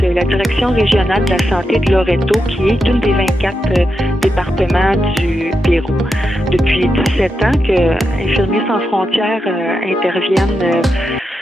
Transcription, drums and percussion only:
0.45 finger snap loud
0.45 kick loud
0.92 kick loud
1.27 finger snap medium
1.39 finger snap loud
1.39 kick loud
1.87 kick loud
2.34 finger snap loud
2.34 kick loud
2.81 kick loud
3.28 finger snap loud
3.28 kick loud
3.76 kick loud
4.23 finger snap loud
4.23 kick loud
4.70 kick loud
5.17 finger snap loud
5.17 kick loud
5.64 kick loud
6.12 finger snap loud
6.12 kick loud
6.59 kick loud
7.06 finger snap loud
7.06 kick loud
7.53 kick loud
8.01 finger snap loud
8.01 kick loud
10.37 kick loud
10.37 snare medium
10.84 kick loud
10.84 snare soft

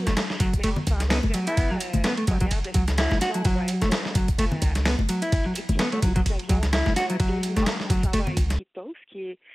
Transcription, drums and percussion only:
0.07 snare soft
0.07 closed hi-hat soft
0.07 high conga medium
0.17 snare loud
0.17 closed hi-hat soft
0.17 ride medium
0.30 snare soft
0.40 kick medium
0.40 closed hi-hat medium
0.40 ride medium
0.53 kick medium
0.53 closed hi-hat soft
0.63 closed hi-hat soft
0.63 ride medium
0.76 low conga medium
0.87 kick medium
0.87 closed hi-hat medium
0.87 ride medium
1.00 snare soft
1.00 closed hi-hat soft
1.10 snare loud
1.10 closed hi-hat soft
1.10 open hi-hat medium
1.23 high conga medium
1.34 closed hi-hat medium
1.34 ride medium
1.47 closed hi-hat soft
1.47 ride soft
1.57 kick loud
1.57 closed hi-hat soft
1.57 ride medium
1.80 closed hi-hat medium
1.80 ride medium
1.93 closed hi-hat soft
1.93 high conga medium
1.93 low conga medium
2.04 snare loud
2.04 closed hi-hat soft
2.04 ride medium
2.17 ride soft
2.27 kick medium
2.27 closed hi-hat medium
2.27 ride medium
2.40 kick loud
2.40 closed hi-hat soft
2.51 closed hi-hat soft
2.51 ride medium
2.64 ride soft
2.74 kick medium
2.74 closed hi-hat medium
2.74 ride medium
2.88 snare soft
2.88 closed hi-hat soft
2.98 snare loud
2.98 closed hi-hat soft
2.98 ride medium
3.11 snare soft
3.11 high conga medium
3.21 snare soft
3.21 closed hi-hat medium
3.21 ride medium
3.34 closed hi-hat soft
3.44 kick loud
3.44 closed hi-hat soft
3.44 ride medium
3.68 closed hi-hat medium
3.68 ride medium
3.81 snare soft
3.81 closed hi-hat soft
3.81 high conga medium
3.91 snare loud
3.91 closed hi-hat soft
3.91 ride medium
4.05 snare soft
4.15 kick medium
4.15 closed hi-hat medium
4.15 ride medium
4.28 kick medium
4.28 closed hi-hat soft
4.38 closed hi-hat soft
4.38 ride medium
4.51 low conga medium
4.62 kick loud
4.62 closed hi-hat medium
4.62 ride medium
4.75 snare soft
4.75 closed hi-hat soft
4.85 snare loud
4.85 closed hi-hat soft
4.85 open hi-hat medium
4.99 high conga medium
5.09 closed hi-hat medium
5.09 ride medium
5.22 closed hi-hat soft
5.22 ride soft
5.32 kick loud
5.32 closed hi-hat soft
5.32 ride medium
5.55 closed hi-hat medium
5.55 ride medium
5.69 closed hi-hat soft
5.69 high conga medium
5.69 low conga medium
5.79 snare loud
5.79 closed hi-hat soft
5.79 ride medium
5.92 ride soft
6.02 kick medium
6.02 closed hi-hat medium
6.02 ride medium
6.16 kick medium
6.16 closed hi-hat soft
6.26 closed hi-hat soft
6.26 ride medium
6.39 ride soft
6.49 kick medium
6.49 closed hi-hat medium
6.49 ride medium
6.63 snare soft
6.63 closed hi-hat soft
6.73 snare loud
6.73 closed hi-hat soft
6.73 ride medium
6.86 snare soft
6.86 high conga medium
6.96 snare soft
6.96 closed hi-hat medium
6.96 ride medium
7.10 closed hi-hat soft
7.20 kick loud
7.20 closed hi-hat soft
7.20 ride medium
7.43 closed hi-hat medium
7.43 ride medium
7.56 snare soft
7.56 closed hi-hat soft
7.56 high conga medium
7.66 snare loud
7.66 closed hi-hat soft
7.66 ride medium
7.80 snare soft
7.90 kick medium
7.90 closed hi-hat medium
7.90 ride medium
8.03 kick medium
8.03 closed hi-hat soft
8.13 closed hi-hat soft
8.13 ride medium
8.27 low conga medium
8.37 kick medium
8.37 closed hi-hat medium
8.37 ride medium
8.50 snare soft
8.50 closed hi-hat soft

